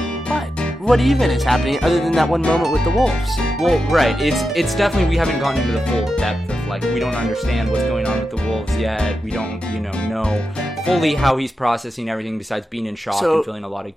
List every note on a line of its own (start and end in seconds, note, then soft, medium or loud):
0.00 0.68 D#2 medium
0.00 0.14 D#3 medium
0.00 0.15 G3 medium
0.00 0.15 A#3 medium
0.00 0.15 D4 medium
0.00 0.15 G4 medium
0.00 0.42 D5 medium
0.25 0.36 D#3 medium
0.25 0.37 G3 medium
0.25 0.37 A#3 medium
0.25 0.37 D4 medium
0.25 0.37 G4 medium
0.57 0.68 D#3 medium
0.57 0.68 G3 medium
0.57 0.68 A#3 loud
0.57 0.68 D4 medium
0.57 0.68 G4 loud
0.87 1.62 C2 medium
0.87 1.08 C3 medium
0.87 1.08 G3 medium
0.87 1.08 A#3 medium
0.87 1.08 D#4 medium
0.87 1.08 G4 medium
1.09 1.20 G4 medium
1.19 1.30 C3 medium
1.19 1.30 G3 medium
1.19 1.30 A#3 medium
1.19 1.31 D#4 medium
1.19 1.31 G4 medium
1.19 1.39 A#4 medium
1.41 1.51 D5 medium
1.50 1.61 C3 medium
1.50 1.61 G3 medium
1.50 1.62 A#3 medium
1.50 1.62 D#4 medium
1.50 1.62 G4 loud
1.50 1.70 D#5 medium
1.72 1.85 D5 medium
1.81 2.56 D2 medium
1.81 2.01 D3 medium
1.81 2.02 A3 medium
1.81 2.02 C4 medium
1.81 2.02 F#4 medium
1.81 2.02 A4 medium
1.81 1.95 C5 medium
2.13 2.24 D3 medium
2.13 2.24 A3 medium
2.13 2.24 C4 medium
2.13 2.24 F#4 loud
2.13 2.24 A4 medium
2.43 2.55 D3 medium
2.43 2.55 A3 loud
2.43 2.55 C4 medium
2.43 2.55 F#4 loud
2.43 2.55 A4 loud
2.43 2.63 F#5 medium
2.64 2.78 A5 loud
2.74 3.50 G1 medium
2.74 2.95 D3 medium
2.74 2.95 F3 medium
2.74 2.95 A#3 medium
2.74 2.96 D4 medium
2.74 2.95 G4 medium
2.74 2.95 A#5 loud
2.98 3.08 D5 medium
3.06 3.17 D3 medium
3.06 3.17 F3 medium
3.06 3.17 A#3 medium
3.06 3.18 D4 medium
3.06 3.18 G4 medium
3.06 3.26 F5 medium
3.28 3.38 A5 medium
3.37 3.48 D3 medium
3.37 3.48 F3 medium
3.37 3.48 A#3 medium
3.37 3.49 D4 loud
3.37 3.49 G4 loud
3.37 3.56 A#5 medium
3.59 3.71 G5 medium
3.68 4.43 G#1 medium
3.68 3.89 D#3 medium
3.68 3.89 G3 medium
3.68 3.89 C4 medium
3.68 3.89 D#4 medium
3.68 3.89 G#4 medium
3.68 3.88 G#5 loud
3.90 4.01 G5 medium
3.99 4.10 D#3 medium
3.99 4.11 G3 medium
3.99 4.11 C4 medium
3.99 4.11 D#4 medium
3.99 4.11 G#4 loud
3.99 4.20 F5 loud
4.20 4.30 D5 medium
4.30 4.42 D#3 medium
4.30 4.42 G3 medium
4.30 4.42 C4 loud
4.30 4.42 D#4 loud
4.30 4.42 G#4 loud
4.30 4.49 D#5 loud
4.49 4.62 D5 loud
4.62 4.87 A1 medium
4.62 4.82 E3 medium
4.62 4.82 G3 medium
4.62 4.82 C#4 medium
4.62 4.83 E4 medium
4.62 4.83 A4 medium
4.62 4.81 C#5 medium
4.82 4.94 E4 medium
4.92 5.20 B1 medium
4.92 5.04 E3 medium
4.92 5.04 G3 medium
4.92 5.04 C#4 medium
4.92 5.04 E4 medium
4.92 5.12 G4 medium
4.92 5.05 A4 medium
5.14 5.25 B4 medium
5.24 5.51 C#2 medium
5.24 5.35 E3 medium
5.24 5.35 G3 medium
5.24 5.36 C#4 loud
5.24 5.36 E4 loud
5.24 5.36 A4 loud
5.24 5.44 C#5 medium
5.44 5.56 E5 loud
5.55 6.05 D2 medium
5.55 5.76 D3 medium
5.55 5.76 A3 medium
5.55 5.76 C4 medium
5.55 5.76 F#4 medium
5.55 5.76 A4 medium
5.55 5.75 D5 medium
5.76 5.88 C#5 medium
5.86 5.97 D3 medium
5.86 5.97 A3 medium
5.86 5.98 C4 medium
5.86 5.98 F#4 medium
5.86 5.98 A4 medium
5.86 6.06 C5 medium
6.07 6.18 A#4 medium
6.18 6.43 F2 loud
6.18 6.29 F3 loud
6.18 6.29 C4 medium
6.18 6.29 D#4 loud
6.18 6.30 A4 loud
6.18 6.42 A4 medium
6.49 7.24 A#1 medium
6.49 6.69 D3 medium
6.49 6.69 F3 medium
6.49 6.70 A#3 medium
6.49 6.70 D4 medium
6.49 6.70 G4 medium
6.81 6.92 D3 medium
6.81 6.92 F3 medium
6.81 6.92 A#3 medium
6.81 6.92 D4 medium
6.81 6.93 G4 medium
6.81 7.01 A#4 medium
7.01 7.14 D#5 medium
7.12 7.23 D3 medium
7.12 7.23 F3 medium
7.12 7.23 A#3 medium
7.12 7.23 D4 medium
7.12 7.24 G4 medium
7.12 7.24 D5 medium
7.25 7.35 C5 medium
7.35 7.64 A#4 medium
7.43 8.18 C2 medium
7.43 7.64 C3 medium
7.43 7.64 G3 medium
7.43 7.64 A#3 medium
7.43 7.64 E4 medium
7.43 7.64 G4 medium
7.66 8.23 C5 medium
7.74 7.85 C3 medium
7.74 7.86 G3 medium
7.74 7.86 A#3 medium
7.74 7.86 E4 medium
7.74 7.86 G4 medium
8.05 8.16 C3 medium
8.05 8.16 G3 medium
8.05 8.17 A#3 medium
8.05 8.17 E4 medium
8.05 8.17 G4 medium
8.37 8.62 D#2 medium
8.37 8.57 D#3 medium
8.37 8.57 G3 medium
8.37 8.57 A#3 medium
8.37 8.57 D4 medium
8.37 8.57 G4 medium
8.67 8.94 D2 medium
8.67 8.79 D#3 medium
8.67 8.79 G3 medium
8.67 8.79 A#3 medium
8.67 8.79 D4 medium
8.67 8.79 G4 medium
8.99 9.26 D#2 medium
8.99 9.10 D#3 medium
8.99 9.10 G3 medium
8.99 9.10 A#3 medium
8.99 9.10 D4 medium
8.99 9.10 G4 medium
9.30 10.05 F2 medium
9.30 9.51 F3 medium
9.30 9.51 C4 medium
9.30 9.51 F4 medium
9.30 9.51 A4 medium
9.61 9.73 F3 medium
9.61 9.73 C4 medium
9.61 9.73 F4 medium
9.61 9.73 A4 medium
9.93 10.04 F3 medium
9.93 10.04 C4 medium
9.93 10.04 F4 medium
9.93 10.04 A4 medium
10.24 10.99 G2 medium
10.24 10.44 D3 medium
10.24 10.44 F3 medium
10.24 10.44 A#3 medium
10.24 10.45 D4 medium
10.24 10.44 G4 medium
10.55 10.66 D3 medium
10.55 10.67 F3 medium
10.55 10.67 A#3 medium
10.55 10.67 D4 medium
10.55 10.67 G4 medium
10.55 10.74 D5 medium
10.77 10.87 G5 medium
10.85 10.97 D3 medium
10.85 10.97 F3 medium
10.85 10.97 A#3 medium
10.85 10.98 D4 medium
10.85 10.98 G4 medium
10.85 10.93 F5 medium
11.00 11.09 D#5 medium
11.10 11.30 D5 medium
11.17 11.30 C2 medium
11.17 11.30 C3 medium
11.17 11.30 G3 medium
11.17 11.30 C4 medium
11.17 11.30 D#4 medium
11.17 11.30 G4 medium
11.17 11.30 D5 medium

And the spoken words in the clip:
what? What even is happening other than that one moment with the wolves? well, right. It's it's definitely we haven't gotten into the full depth of like we don't understand what's going on with the wolves yet. We don't you know know fully how he's processing everything besides being in shock So, and feeling a lot of